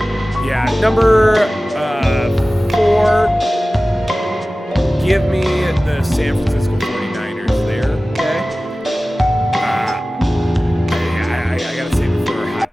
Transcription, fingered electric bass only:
0, 0, Header, 1, 2, 480
1, 0, Start_track
1, 0, Tempo, 681818
1, 1430, Time_signature, 4, 2, 24, 8
1, 8906, End_track
2, 0, Start_track
2, 0, Title_t, "Fingered electric bass"
2, 0, Program_c, 0, 33
2, 0, Note_on_c, 0, 32, 104
2, 352, Note_off_c, 0, 32, 0
2, 382, Note_on_c, 0, 34, 83
2, 458, Note_off_c, 0, 34, 0
2, 471, Note_on_c, 0, 31, 97
2, 676, Note_off_c, 0, 31, 0
2, 717, Note_on_c, 0, 31, 89
2, 919, Note_off_c, 0, 31, 0
2, 1432, Note_on_c, 0, 30, 113
2, 2273, Note_off_c, 0, 30, 0
2, 2301, Note_on_c, 0, 32, 92
2, 2377, Note_off_c, 0, 32, 0
2, 2635, Note_on_c, 0, 32, 84
2, 2838, Note_off_c, 0, 32, 0
2, 3350, Note_on_c, 0, 38, 104
2, 4192, Note_off_c, 0, 38, 0
2, 4218, Note_on_c, 0, 40, 91
2, 4296, Note_off_c, 0, 40, 0
2, 4310, Note_on_c, 0, 31, 97
2, 4516, Note_off_c, 0, 31, 0
2, 4553, Note_on_c, 0, 31, 91
2, 4757, Note_off_c, 0, 31, 0
2, 7192, Note_on_c, 0, 40, 100
2, 8033, Note_off_c, 0, 40, 0
2, 8058, Note_on_c, 0, 41, 77
2, 8136, Note_off_c, 0, 41, 0
2, 8397, Note_on_c, 0, 41, 90
2, 8600, Note_off_c, 0, 41, 0
2, 8906, End_track
0, 0, End_of_file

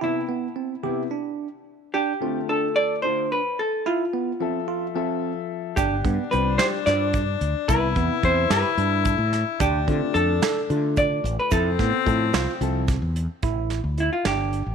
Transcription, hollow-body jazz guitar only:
0, 0, Header, 1, 2, 480
1, 0, Start_track
1, 0, Tempo, 547445
1, 19, Time_signature, 7, 3, 24, 8
1, 12928, End_track
2, 0, Start_track
2, 0, Title_t, "Hollow-body jazz guitar"
2, 0, Program_c, 0, 26
2, 32, Note_on_c, 0, 64, 69
2, 1433, Note_off_c, 0, 64, 0
2, 1699, Note_on_c, 0, 67, 82
2, 2182, Note_off_c, 0, 67, 0
2, 2186, Note_on_c, 0, 69, 76
2, 2418, Note_on_c, 0, 74, 106
2, 2432, Note_off_c, 0, 69, 0
2, 2647, Note_off_c, 0, 74, 0
2, 2651, Note_on_c, 0, 72, 92
2, 2904, Note_off_c, 0, 72, 0
2, 2911, Note_on_c, 0, 71, 86
2, 3150, Note_on_c, 0, 69, 80
2, 3154, Note_off_c, 0, 71, 0
2, 3370, Note_off_c, 0, 69, 0
2, 3388, Note_on_c, 0, 65, 67
2, 4791, Note_off_c, 0, 65, 0
2, 5053, Note_on_c, 0, 67, 78
2, 5534, Note_on_c, 0, 71, 80
2, 5553, Note_off_c, 0, 67, 0
2, 5767, Note_off_c, 0, 71, 0
2, 5771, Note_on_c, 0, 72, 91
2, 5838, Note_off_c, 0, 72, 0
2, 6015, Note_on_c, 0, 74, 96
2, 6732, Note_off_c, 0, 74, 0
2, 6736, Note_on_c, 0, 71, 87
2, 7227, Note_off_c, 0, 71, 0
2, 7231, Note_on_c, 0, 72, 89
2, 7460, Note_off_c, 0, 72, 0
2, 7463, Note_on_c, 0, 71, 76
2, 7963, Note_off_c, 0, 71, 0
2, 7963, Note_on_c, 0, 69, 76
2, 8148, Note_off_c, 0, 69, 0
2, 8425, Note_on_c, 0, 67, 82
2, 8888, Note_off_c, 0, 67, 0
2, 8892, Note_on_c, 0, 69, 92
2, 9626, Note_on_c, 0, 74, 94
2, 9638, Note_off_c, 0, 69, 0
2, 9959, Note_off_c, 0, 74, 0
2, 9991, Note_on_c, 0, 71, 86
2, 10102, Note_on_c, 0, 69, 78
2, 10110, Note_off_c, 0, 71, 0
2, 11266, Note_off_c, 0, 69, 0
2, 12278, Note_on_c, 0, 64, 66
2, 12383, Note_off_c, 0, 64, 0
2, 12386, Note_on_c, 0, 65, 61
2, 12506, Note_off_c, 0, 65, 0
2, 12510, Note_on_c, 0, 67, 76
2, 12928, Note_off_c, 0, 67, 0
2, 12928, End_track
0, 0, End_of_file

